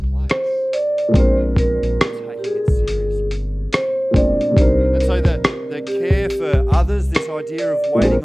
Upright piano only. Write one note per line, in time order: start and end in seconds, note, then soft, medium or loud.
0.00 1.07 C3 medium
0.00 1.08 G3 medium
0.00 1.10 D4 medium
0.00 1.11 D#4 medium
0.00 1.12 A#4 medium
1.08 4.07 A#2 medium
1.08 4.08 G#3 medium
1.14 4.10 C4 medium
1.14 4.11 D4 medium
1.19 4.12 A#4 medium
4.11 4.55 A#2 soft
4.11 4.56 G#3 soft
4.11 4.57 C4 soft
4.15 4.55 D4 soft
4.15 4.58 C5 medium
4.51 7.93 C3 medium
4.51 7.94 G3 medium
4.56 7.95 D4 medium
4.56 7.97 D#4 medium
4.61 7.98 A#4 medium
7.95 8.22 A#2 medium
7.95 8.22 G#3 medium
8.00 8.22 C4 medium
8.00 8.22 D4 medium
8.05 8.10 G#4 medium
8.11 8.22 A#4 medium